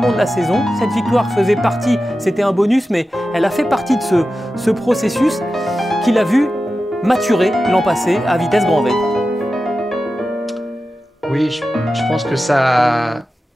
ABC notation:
X:1
M:2/4
L:1/16
Q:1/4=118
K:Ebm
V:1 name="Grand piano"
e f a ^f a b c' a | b a g2 f e =d2 | e6 z2 | [K:Fm] [Ac]3 e f g [fa]2 |
[Gc]6 d B | c d f e f g a e | [Ac]6 z2 | [K:Ebm] [ce]2 g f g a [gb]2 |
e f a g a b c' f | [Ac]2 d e f e [Bd]2 | [B=d]6 z2 | [EB]3 d e f g d |
[=DB]6 z2 |]
V:2 name="Grand piano"
[=B,,^F,]4 [A,,C]4 | [B,,B,]4 [B,,B,]4 | [E,B,G]4 z4 | [K:Fm] F, A, F A, F, F A, F |
C, G, C B, C, G, C B, | F, A, F C F, A, F C | A, A, F C A, A, F C | [K:Ebm] A, C F C B, B, F =D |
C, C E A, A, C A E | A, C F C A, F C F | [B,F]4 z4 | E,4 B,,4 |
F,4 E,4 |]